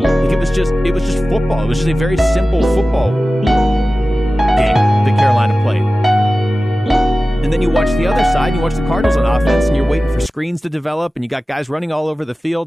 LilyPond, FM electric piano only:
\new Staff \with { instrumentName = "FM electric piano" } { \time 4/4 \key gis \minor \tempo 4 = 70 <dis ais cis' fis' ais'>2. <a c' e' g' b'>4 | <gis b dis' fis' a' ais'>1 | <ais cis' dis' eis' fis' ais'>2. <a c' e' g' b'>4 | }